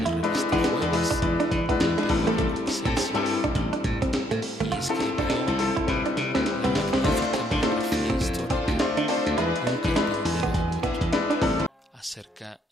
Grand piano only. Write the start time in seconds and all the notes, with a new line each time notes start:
0.23 G#3 D4 E4 B4
0.52 G#3 D4 E4 B4
0.93 G#3 D4 E4 B4
1.22 G#3 D4 E4 B4
1.69 G#3 D4 E4 B4
2.09 G3 C4 E4 A4
3.14 G3 C4 E4 A4
4.89 F3 C4 E4 A4
5.19 F3 C4 E4 A4
5.58 F3 C4 E4 A4
5.87 G3 C4 E4 B4
6.34 G3 C4 E4 B4
6.64 G4 E5
6.76 D5
6.93 E4 C5
7.04 A3 D4 F4 C5
7.62 A3 D4 E4 C5
7.70 F4
8.79 A3 D4 F4 C5
9.08 A3 D4 F4 C5
9.37 G#3 D4 E4 A#4
9.45 B4
9.96 G#3 D4 E4 B4
10.26 G#5
10.54 G#5
10.84 E5
11.12 G#3 D4 E4 B4 D5
11.41 G3 C4 E4 A4